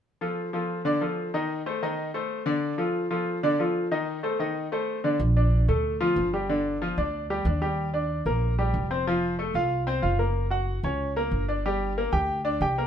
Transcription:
X:1
M:4/4
L:1/8
Q:1/4=186
K:Bb
V:1 name="Grand piano"
z [F,FA]2 [F,FA]2 [D,Dd] [F,FA]2 | [E,Ee]2 [A,Ac] [E,Ee]2 [A,Ac]2 [D,Dd]- | [D,Dd] [F,FA]2 [F,FA]2 [D,Dd] [F,FA]2 | [E,Ee]2 [A,Ac] [E,Ee]2 [A,Ac]2 [D,Dd] |
z [Dd]2 [A,A]2 [F,F]2 [G,G] | [D,D]2 [F,F] [Dd]2 [G,G] [Dd] [G,G]- | [G,G] [Dd]2 [B,B]2 [G,G]2 [Cc] | [F,F]2 [A,A] [Ff]2 [Cc] [Ff] [B,B]- |
[B,B] [_G_g]2 [_D_d]2 [B,B]2 [=D=d] | [G,G]2 [B,B] [Gg]2 [Dd] [Gg] [B,B] |]
V:2 name="Upright bass" clef=bass
z8 | z8 | z8 | z8 |
B,,,3 D,,3 G,,,2- | G,,,3 D,,3 E,,2- | E,,3 B,,,3 F,,,2- | F,,,3 C,,3 _G,,,2- |
_G,,,3 _D,,3 =G,,,2- | G,,,3 D,,3 C,,2 |]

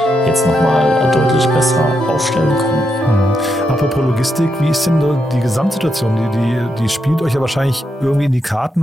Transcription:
X:1
M:4/4
L:1/8
Q:1/4=57
K:C
V:1 name="Soprano saxophone"
e g2 a b a d2 | d2 c4 z2 |]
V:2 name="Clarinet"
A2 G2 E4 | E6- E z |]
V:3 name="Tenor saxophone"
C4 C2 B, A, | G,2 E, G,2 A, B, G, |]
V:4 name="Bass clarinet" clef=bass
C,2 B,,2 A,,2 G,,2 | C,6- C, z |]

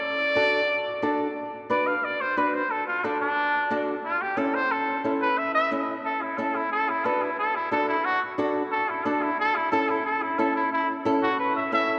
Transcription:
X:1
M:4/4
L:1/8
Q:1/4=180
K:D
V:1 name="Trumpet"
d6- d z | z2 d =f d =c B c | A =F D D4 z | =F G A =c A2 z B |
e e z2 A E A E | A E A E A E A E | F z3 A E A E | A E A E A E A E |
E z2 F B e e2 |]
V:2 name="Nylon-string guitar"
z2 [DFA] z3 [DFA] z | z2 [DFB] z3 [DFB] z | z2 [DFA] z3 [DFA] z | z2 [CEA] z3 [CEA] z |
z2 [CEA] z3 [CEA] z | z2 [DFB] z3 [DFA] z | z2 [DFA] z3 [DFA] z | z2 [CEA] z3 [CEA] z |
z2 [CEA] z3 [CEA] z |]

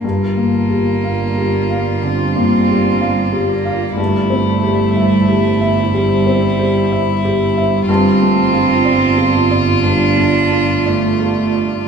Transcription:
X:1
M:4/4
L:1/8
Q:1/4=61
K:Gdor
V:1 name="Felt piano"
(3G,, B, G (3f G f (3D, B, G (3f G f | (3G,, C G (3e G e (3G, C G (3e G e | (3G,, A, F (3d F d (3G,, A, F (3d F d |]
V:2 name="Ambient pad"
[G,Fd]8 | [G,Ec]8 | [A,Fd]8 |]
V:3 name="Violin"
F8 | E8 | F8 |]
V:4 name="Cello"
B,4 C3 B, | A,4 G,3 z | C4 D2 A,2 |]
V:5 name="Double bass" clef=bass
G,,,8 | G,,,8 | G,,,8 |]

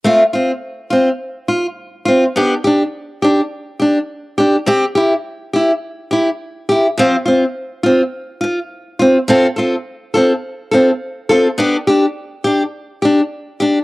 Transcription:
X:1
M:4/4
L:1/8
Q:1/4=104
K:F
V:1 name="Steel-string acoustic guitar"
[A,CF] [CF] z [CF] z F z [CF] | [=B,DG] [DG] z [DG] z [DG] z [DG] | [CG] [EG] z [EG] z [EG] z [EG] | [F,CF] [CF] z [CF] z F z [CF] |
[CFA] [CFA] z [CFA] z [CFA] z [CFA] | [=B,DG] [DG] z [DG] z [DG] z [DG] |]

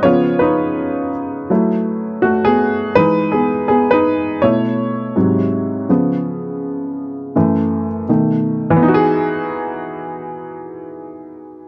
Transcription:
X:1
M:4/4
L:1/16
Q:"Swing 16ths" 1/4=82
K:E
V:1 name="Upright piano"
[^Ec]2 [DB]8- [DB]2 [A,F] [B,G]3 | B2 [B,G]2 [B,G] [DB]3 c8- | c12 z4 | [E,B,DFG]16 |]
V:2 name="Upright piano" clef=bass
[C,^E,B,]6 z2 [F,A,=E]6 z2 | [E,G,D]2 z6 [B,,A,E]4 [G,,^B,,F,]4 | [C,^E,B,]8 [F,,=E,A,]2 z2 [B,,D,A,]4 | z16 |]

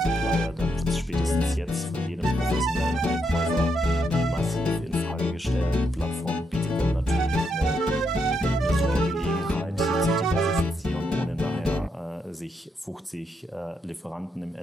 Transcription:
X:1
M:4/4
L:1/8
Q:"Swing" 1/4=222
K:Amix
V:1 name="Accordion"
g3 z4 z | z8 | a f b a2 g f e | e d2 e2 d e2 |
z8 | z8 | z4 (3g f g a g | f A =c e f g e d |
c B A ^G =G2 z2 | [CGAc]2 [EAce] [Ff] [Gceg]2 z2 | z8 |]
V:2 name="Steel-string acoustic guitar"
[E,G,CEA] [CEA] [E,G,CEA] z [E,G,CEA] z [E,G,CEA] z | [C,E,B,C^G] [B,CG] [C,E,B,CG] z [E,^A,DF] z [E,A,DF] z | [B,,F,A,DF] [A,DF] [B,,F,A,DF] z [B,,F,A,DF] z [B,,F,A,DF] z | [E,B,D^G] [B,DG] [E,B,DG] z [E,B,DG] z [E,B,DG] z |
[E,G,CEA] [CEA] [E,G,CEA] z [E,G,CEA] z [E,G,CEA] z | [B,,F,A,DF] [A,DF] [B,,F,A,DF] z [E,B,D^G] z [E,B,DG] z | [E,G,CEA] [CEA] [E,G,CEA] z [E,G,CEA] z [E,G,CEA] z | [D,A,=CFA] [CFA] [D,A,CFA] z [D,A,CFA] z [D,A,CFA] z |
[E,G,CEA] [CEA] [E,G,CEA] z [E,G,CEA] z [E,G,CEA] z | [E,G,CEA] [CEA] [E,G,CEA] z [E,G,CEA] z [E,G,CEA] z | [D,A,=CFA] [CFA] [D,A,CFA] z [D,A,CFA] z [D,A,CFA] z |]
V:3 name="Upright bass" clef=bass
A,,,4 E,,,4 | C,,4 F,,4 | B,,,4 C,,2 D,,2 | E,,2 D,,2 C,,2 B,,,2 |
A,,,4 E,,4 | B,,,4 E,,4 | A,,,2 B,,,2 C,,2 E,,2 | D,, z G,,,2 A,,,2 B,,,2 |
C,,2 D,,2 E,,2 G,,2 | E,,2 A,,2 F,,2 E,,2 | D,,2 B,,,2 A,,,2 G,,,2 |]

